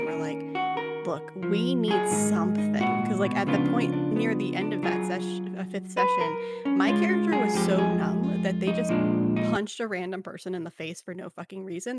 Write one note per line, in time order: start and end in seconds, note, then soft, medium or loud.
0.00 1.42 D#3 medium
0.00 2.08 A#3 soft
0.00 0.53 A#4 medium
0.07 2.08 C#4 soft
0.55 0.76 F#4 medium
0.77 1.89 A#4 medium
1.43 1.88 F3 medium
1.88 2.11 F#3 medium
1.88 2.80 G#4 medium
2.11 3.44 G#2 medium
2.11 3.47 D#3 soft
2.11 2.57 D#4 soft
2.58 3.45 D#4 soft
2.79 3.24 A#2 soft
2.79 3.48 F#4 medium
3.25 3.46 B2 medium
3.47 4.80 C#3 medium
3.47 4.80 F3 soft
3.47 4.15 B3 soft
3.47 3.91 D4 soft
3.47 4.83 F4 medium
3.92 4.60 D4 soft
4.16 4.81 B3 soft
4.61 4.80 D4 soft
4.83 6.86 F#3 medium
4.83 6.87 F4 soft
4.83 5.97 G#4 medium
5.97 6.19 B4 medium
6.21 6.65 A#4 medium
6.65 6.87 C#4 medium
6.87 7.31 G#3 medium
6.87 7.32 F4 medium
7.32 7.54 F#3 medium
7.32 7.54 G#4 loud
7.54 8.89 F2 medium
7.54 8.87 F3 soft
7.54 8.89 G#3 soft
7.54 8.66 D#4 soft
7.54 7.77 G4 medium
7.78 8.00 G#4 medium
8.00 8.23 G4 medium
8.23 8.68 F4 medium
8.67 8.89 D#4 medium
8.89 9.55 A#2 medium
8.89 9.56 F3 soft
8.89 9.56 G#3 soft
8.89 9.35 D4 medium
9.36 9.56 D#4 medium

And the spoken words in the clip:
And we're like, look, we need something. Cause like at the point near the end of that session, uh, fifth session, my character was so numb that they just punched a random person in the face for no fucking reason.